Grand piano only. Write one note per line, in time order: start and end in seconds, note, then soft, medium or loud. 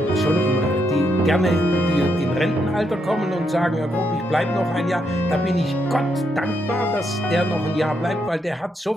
0.09 0.28 D#4 medium
0.36 0.75 C4 medium
0.91 1.30 D#4 medium
1.45 1.65 D#4 medium
1.73 2.12 C4 medium
2.28 2.67 D#4 medium
3.11 3.31 F#4 medium
3.38 3.78 D#4 medium
3.93 4.13 G#4 medium
4.48 4.68 F4 medium
4.75 5.15 C#4 medium
5.31 5.50 F#4 medium
5.86 6.05 F4 medium
6.13 6.53 D#4 medium
6.68 6.88 G#4 medium
7.23 7.43 F#4 medium
7.52 7.91 D#4 medium
8.07 8.26 G#4 medium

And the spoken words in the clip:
schon im, die gerne, die in Rentenalter kommen und sagen, ja, Gruppe, ich bleib noch ein Jahr. Da bin ich Gott dankbar, dass der noch ein Jahr bleibt, weil der hat so